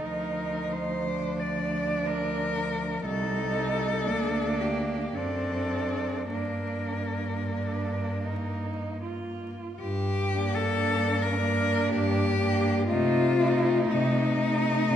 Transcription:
Already playing: D#4
0.06 D2 F3 A#4
0.72 C5
1.06 D4
1.39 D5
2.07 A#4
3.05 C2 G3 D#4 A4
4.06 D2 A#3 D4
4.61 G4
5.14 F#2 C4 D4 A4
6.31 G2 A#3 D4 A#4
7.46 D4
8.25 D#4
9.03 F4
9.80 G2 G4
10.35 A#3 D4
10.54 A4
10.89 G2
11.22 A#4
11.40 A#3 D4
11.90 G2 G4
12.40 A#3 D4
12.87 C3 A3 D#4 F4
13.40 A3 D#4
13.89 C3 D#4
14.37 A3 D#4
14.89 C3

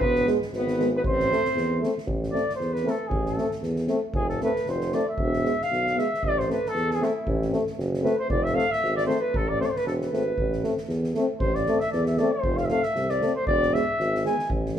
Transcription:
0.00 E1 B4, kick
0.04 B3
0.15 snare
0.26 G#3 B3, snare
0.42 snare
0.52 G#1 B4, snare
0.57 B3
0.67 snare
0.78 G#3 B3, snare
0.96 B3 B4
1.04 A1 C5, kick
1.11 C4
1.19 snare
1.30 A3 C4, snare
1.45 snare
1.55 E2, snare
1.81 A3 C4, snare
1.98 snare
2.06 A1, kick
2.23 snare
2.32 A3 C4 D5, snare
2.49 snare
2.56 E2 C5
2.60 snare
2.73 B4, snare
2.82 A3 C4
2.87 A4, snare
3.08 A1 G#4, kick
3.25 A4, snare
3.36 A3 C4, snare
3.51 snare
3.62 E2, snare
3.76 snare
3.87 A3 C4, snare
4.14 F1 G#4, kick
4.29 A4, snare
4.40 A3 C4 B4, snare
4.56 snare
4.66 F1 C5, snare
4.80 snare
4.92 A3 C4 D5, snare
5.09 E5
5.18 E1, kick
5.33 snare
5.43 G#3 B3, snare
5.61 F5, snare
5.70 B1, snare
5.86 snare
5.94 G#3 B3
5.98 E5, snare
6.14 snare
6.23 A1 D5, kick
6.39 C5, snare
6.47 A3 C4, snare
6.52 B4
6.65 A4, snare
6.74 E2, snare
6.90 G#4, snare
6.98 A3 C4, snare
7.04 E4
7.27 A1, kick
7.42 snare
7.50 A3 C4, snare
7.66 snare
7.77 F#1, snare
7.93 snare
8.02 A3 C4 B4, snare
8.19 C5
8.28 F1 D5, kick
8.43 E5, snare
8.54 A3 C4 F5
8.58 snare
8.71 E5, snare
8.82 G#1, snare
8.96 D5, snare
9.06 A3 C4 C5, snare
9.21 B4
9.34 A1 A4, kick
9.49 D5
9.59 A3 C4 C5, snare
9.65 D5
9.70 C5
9.76 B4, snare
9.85 E1 A4, snare
10.01 B4, snare
10.11 G#1 A3 C4, snare
10.37 A1, kick
10.52 snare
10.63 A3 C4, snare
10.77 snare
10.88 E2, snare
11.03 snare
11.14 A3 C4, snare
11.40 A1 C5, kick
11.54 D5, snare
11.66 A3 C4, snare
11.80 E5, snare
11.92 E2 D5, snare
12.06 E5, snare
12.17 A3 D5, snare
12.21 C4
12.32 C5
12.44 F1, kick
12.57 F5, snare
12.64 E5, snare
12.69 A3 C4 F5
12.82 E5, snare
12.95 C2, snare
13.09 D5, snare
13.21 A3 C4, snare
13.35 C5
13.47 E1 D5, kick
13.62 snare
13.73 G#3 B3 E5, snare
13.99 G#1, snare
14.14 snare
14.24 G#3 G#5, snare
14.28 B3
14.39 snare
14.49 A1, kick
14.65 snare
14.75 A3, snare

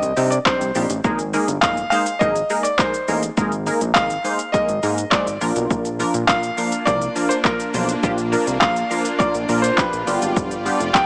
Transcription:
Already playing: D#5, downlifter
0.02 C2, closed hi-hat, shaker
0.16 C3 G3 C4 D4 D#4 G4, open hi-hat, shaker
0.30 D5, closed hi-hat, shaker
0.45 G3 C4 D4 D#4 G4 C5, kick, clap, shaker
0.61 C2, closed hi-hat, shaker
0.75 A#1 G3 C4 D4 D#4 G4, open hi-hat, shaker
0.90 A1, closed hi-hat, shaker
1.04 G#1 G#3 A#3 D#4 G#4 A#4, kick, shaker
1.19 closed hi-hat, shaker
1.33 G#3 A#3 D#4 G#4 A#4, open hi-hat, shaker
1.48 G1, closed hi-hat, shaker
1.61 G1 G#3 A#3 D#4 G#4 A#4 F5, kick, clap, shaker
1.77 closed hi-hat, shaker
1.90 G#3 A#3 D#4 G#4 C5 F5, open hi-hat, shaker
2.06 closed hi-hat, shaker
2.19 G#1 G#3 A#3 D#4 G#4 A#4 D#5, kick, shaker
2.36 closed hi-hat, shaker
2.50 G#3 A#3 D#4 G#4 A#4, open hi-hat, shaker
2.63 D5, closed hi-hat, shaker
2.78 G#3 A#3 D#4 G#4 A#4 C5, kick, clap, shaker
2.94 closed hi-hat, shaker
3.08 A1 G#3 A#3 D#4 G#4 A#4, open hi-hat, shaker
3.23 closed hi-hat, shaker
3.37 G#1 G#3 A#3 D#4 G#4 A#4, kick, shaker
3.52 closed hi-hat, shaker
3.66 G#3 A#3 D#4 G#4 A#4, open hi-hat, shaker
3.81 A#1, closed hi-hat, shaker
3.94 G#1 G#3 A#3 D#4 G#4 A#4 F5, kick, clap, shaker
4.10 closed hi-hat, shaker
4.24 G#3 A#3 D#4 G#4 C5, open hi-hat, shaker
4.39 closed hi-hat, shaker
4.52 G#3 A#3 D#4 G#4 A#4 D#5, kick, shaker
4.69 G#1, closed hi-hat, shaker
4.83 G#2 G#3 A#3 D#4 G#4 A#4, open hi-hat, shaker
4.98 closed hi-hat, shaker
5.10 G#3 A#3 D#4 G#4 C5 D5, kick, clap, shaker
5.27 G#1, closed hi-hat, shaker
5.41 A#1 F3 A#3 D4 F4 A#4, open hi-hat, shaker
5.56 B1, closed hi-hat, shaker
5.71 A#1 A#3 D4 F4, kick, shaker
5.85 closed hi-hat, shaker
5.99 F3 A#3 D4 F4 A#4, open hi-hat, shaker
6.14 A#1, closed hi-hat, shaker
6.27 A#1 F3 A#3 D4 F4 A#4 F5, kick, clap, shaker
6.43 closed hi-hat, shaker
6.57 F3 A#3 D4 F4 A#4, open hi-hat, shaker
6.72 closed hi-hat, shaker
6.85 C2 F3 A#3 D4 F4 A#4 D5, kick, shaker
7.02 closed hi-hat, shaker
7.16 F3 A#3 D4 F4 A#4, open hi-hat, shaker
7.29 C5, closed hi-hat, shaker
7.44 F3 A#3 D4 F4 A#4, kick, clap, shaker
7.60 closed hi-hat, shaker
7.74 B1 F3 A#3 D4 F4 C5, open hi-hat, shaker
7.89 closed hi-hat, shaker
8.03 A#1 F3 A#3 D4 F4 G4, kick, shaker
8.18 closed hi-hat, shaker
8.32 F3 A#3 D4 F4 A#4, open hi-hat, shaker
8.47 C2, closed hi-hat, shaker
8.60 A#1 F3 A#3 D4 F4 A#4 F5, kick, clap, shaker
8.76 closed hi-hat, shaker
8.90 F3 A#3 D4 F4 A#4, open hi-hat, shaker
9.05 closed hi-hat, shaker
9.19 F3 A#3 D4 F4 A#4 D5, kick, shaker
9.35 A#1, closed hi-hat, shaker
9.48 A#2 F3 A#3 D4 F4 A#4, open hi-hat, shaker
9.62 C5, closed hi-hat, shaker
9.77 F3 A#3 D4 F4 G4 B4, kick, clap, shaker
9.93 A#1, closed hi-hat, shaker
10.07 G1 G3 B3 D4 F4 G4 D5, open hi-hat, shaker
10.22 G#1, closed hi-hat, shaker
10.37 G1, kick, shaker
10.51 closed hi-hat, shaker
10.65 G3 B3 D4 F4 G4, open hi-hat, shaker
10.80 F1, closed hi-hat, shaker
10.93 F1 G3 B3 D4 F4 G4 G5, kick, clap, shaker

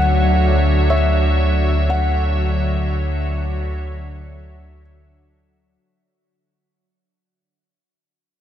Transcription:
Already playing: D2 D3 F#3 D4 F#4 C#5 E5 F#5 G#5
0.90 C#5 E5
1.90 F#5

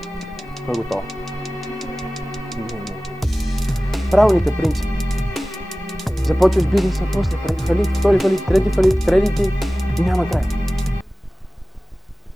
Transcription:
Already playing: F3 G#3 G4
0.03 closed hi-hat
0.21 closed hi-hat
0.38 C#3 A#3 F#4, closed hi-hat
0.57 closed hi-hat
0.74 closed hi-hat
0.92 closed hi-hat
1.10 closed hi-hat
1.28 closed hi-hat
1.45 closed hi-hat
1.63 closed hi-hat
1.81 closed hi-hat
1.99 closed hi-hat
2.16 closed hi-hat
2.34 closed hi-hat
2.52 closed hi-hat
2.69 closed hi-hat
2.87 closed hi-hat
3.05 closed hi-hat
3.22 F1 F3 G#3 G4, kick, closed hi-hat, mid tom, crash
3.33 open hi-hat
3.40 closed hi-hat
3.58 closed hi-hat
3.62 closed hi-hat
3.64 closed hi-hat
3.69 mid tom, open hi-hat
3.76 closed hi-hat
3.93 C2, snare, closed hi-hat
4.11 closed hi-hat
4.22 mid tom
4.29 closed hi-hat
4.39 kick
4.47 closed hi-hat
4.64 F1, kick, closed hi-hat, mid tom
4.71 closed hi-hat
4.75 closed hi-hat, open hi-hat
4.83 closed hi-hat
5.00 closed hi-hat
5.11 open hi-hat
5.18 closed hi-hat, mid tom
5.36 snare, closed hi-hat
5.54 closed hi-hat
5.71 closed hi-hat
5.89 closed hi-hat
5.99 open hi-hat
6.06 C2 D#3 C4 G4, kick, closed hi-hat
6.17 mid tom, open hi-hat
6.25 closed hi-hat
6.42 closed hi-hat
6.53 open hi-hat
6.60 closed hi-hat, mid tom
6.77 G1, snare, closed hi-hat
6.95 closed hi-hat
7.13 closed hi-hat, mid tom
7.23 kick
7.31 closed hi-hat
7.49 C2, kick, closed hi-hat
7.59 mid tom, open hi-hat
7.66 closed hi-hat
7.84 closed hi-hat
7.95 open hi-hat
8.02 closed hi-hat
8.13 mid tom
8.20 snare, closed hi-hat
8.38 closed hi-hat
8.48 G1
8.56 closed hi-hat, mid tom
8.73 closed hi-hat
8.83 G1, open hi-hat
8.91 F1 F3 G#3, kick, closed hi-hat, mid tom
9.01 open hi-hat
9.08 closed hi-hat
9.26 closed hi-hat
9.37 mid tom, open hi-hat
9.44 closed hi-hat
9.62 C2, snare, closed hi-hat
9.80 closed hi-hat
9.90 mid tom
9.97 closed hi-hat
10.07 kick
10.15 closed hi-hat
10.33 F1, kick, closed hi-hat, mid tom
10.43 open hi-hat
10.50 closed hi-hat
10.68 closed hi-hat
10.78 open hi-hat
10.86 closed hi-hat, mid tom

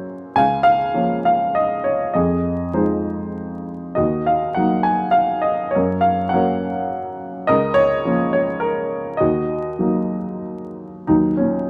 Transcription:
Already playing: F#2 F#3 A#3 C#4 F#4 A#4 C5 C#5
0.36 C#2 F5 G#5
0.63 F5
0.94 F3 A#3 C#4
1.25 F5
1.55 D#5
1.84 C#5
2.14 F2 G#4 D#5
2.73 F3 G#3 D#4 G#4 C5
3.95 D#2 F#4 D#5
4.26 F5
4.54 F#3 A#3 D#4 F#5
4.83 G#5
5.11 F5
5.42 D#5
5.71 C#5
5.75 F#2 A#4
6.01 F5
6.29 F#5
6.33 F#3 A#3 C#4 A#4
7.47 C#2 A#4 D#5
7.74 C#5
8.05 F3 A#3 C#4
8.33 C#5
8.60 A#4
9.17 D#2 F#4 D#5
9.79 F#3 A#3 D#4
11.07 D#2 F#3 D#4
11.37 A#2 C#4

